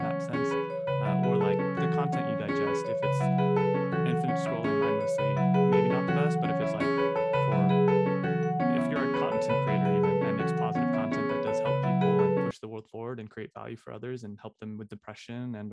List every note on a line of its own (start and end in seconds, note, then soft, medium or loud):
0.00 0.21 C#4 medium
0.00 0.21 C#5 medium
0.33 0.57 C#4 medium
0.33 0.57 G#4 medium
0.51 0.74 B4 medium
0.70 0.93 C#5 medium
0.87 1.11 C#3 medium
0.87 1.11 B4 medium
1.05 1.29 F#3 medium
1.05 1.28 E4 medium
1.05 1.29 F#5 medium
1.23 1.47 G#4 medium
1.23 1.47 B4 medium
1.41 1.64 A4 medium
1.41 1.65 B4 medium
1.59 1.82 C#4 medium
1.77 2.00 E3 medium
1.77 2.00 F#4 medium
1.77 2.00 A4 medium
1.95 2.18 F#5 medium
2.13 2.36 C#4 medium
2.13 2.36 C#5 medium
2.48 2.72 C#4 medium
2.48 2.72 G#4 medium
2.67 2.90 B4 medium
2.85 3.08 C#5 medium
3.02 3.26 C#3 medium
3.02 3.26 B4 medium
3.20 3.44 F#3 medium
3.20 3.44 E4 medium
3.20 3.44 F#5 medium
3.38 3.62 G#4 medium
3.38 3.62 B4 medium
3.56 3.80 A4 medium
3.56 3.80 B4 medium
3.74 3.98 C#4 medium
3.92 4.16 E3 medium
3.92 4.16 F#4 medium
3.92 4.16 A4 medium
4.11 4.34 F#5 medium
4.28 4.52 C#4 medium
4.28 4.52 C#5 medium
4.46 4.70 E4 medium
4.64 4.88 C#4 medium
4.64 4.88 G#4 medium
4.82 5.06 B4 medium
4.82 4.99 C#5 medium
5.01 5.24 C#5 medium
5.18 5.42 C#3 medium
5.18 5.42 B4 medium
5.36 5.60 F#3 medium
5.36 5.60 E4 medium
5.36 5.60 F#5 medium
5.54 5.78 G#4 loud
5.54 5.78 B4 medium
5.72 5.96 A4 medium
5.72 5.96 B4 medium
5.90 6.14 C#4 medium
6.08 6.32 E3 medium
6.08 6.32 F#4 medium
6.08 6.32 A4 medium
6.26 6.50 F#5 medium
6.44 6.67 C#4 medium
6.44 6.67 C#5 medium
6.62 6.85 E4 medium
6.80 7.03 C#4 medium
6.80 7.03 G#4 medium
6.98 7.21 B4 medium
6.98 7.15 C#5 medium
7.15 7.39 A4 medium
7.15 7.39 C#5 medium
7.33 7.57 C#3 medium
7.33 7.57 B4 medium
7.52 7.75 F#3 medium
7.52 7.75 E4 medium
7.52 7.75 F#5 medium
7.69 7.93 G#4 medium
7.69 7.93 B4 medium
7.88 8.11 A4 medium
7.88 8.11 B4 medium
8.06 8.29 C#4 medium
8.23 8.47 E3 medium
8.23 8.47 F#4 medium
8.23 8.47 A4 medium
8.43 8.65 F#5 medium
8.60 8.83 B3 medium
8.60 8.83 C#4 medium
8.60 8.83 C#5 medium
8.78 9.01 E4 medium
8.96 9.19 C#4 medium
8.96 9.19 G#4 medium
9.14 9.37 B4 medium
9.14 9.31 C#5 medium
9.32 9.55 A4 medium
9.32 9.55 C#5 medium
9.49 9.73 C#3 medium
9.49 9.73 B4 medium
9.67 9.91 F#3 medium
9.67 9.91 E4 medium
9.67 9.91 F#5 medium
9.85 10.09 G#4 medium
9.85 10.09 B4 medium
10.03 10.27 A4 medium
10.03 10.27 B4 medium
10.21 10.45 C#4 medium
10.39 10.63 E3 medium
10.39 10.63 F#4 medium
10.39 10.63 A4 medium
10.57 10.81 F#5 medium
10.75 10.99 B3 medium
10.75 10.99 C#4 medium
10.75 10.98 C#5 medium
10.93 11.17 E4 medium
11.11 11.35 C#4 medium
11.11 11.34 G#4 medium
11.29 11.53 B4 medium
11.29 11.45 C#5 medium
11.46 11.71 A4 medium
11.46 11.70 C#5 medium
11.65 11.88 C#3 medium
11.65 11.89 B4 medium
11.83 12.07 F#3 medium
11.83 12.07 E4 medium
11.83 12.06 F#5 medium
12.01 12.24 G#4 medium
12.01 12.24 B4 medium
12.19 12.42 A4 medium
12.19 12.42 B4 medium
12.37 12.51 C#4 medium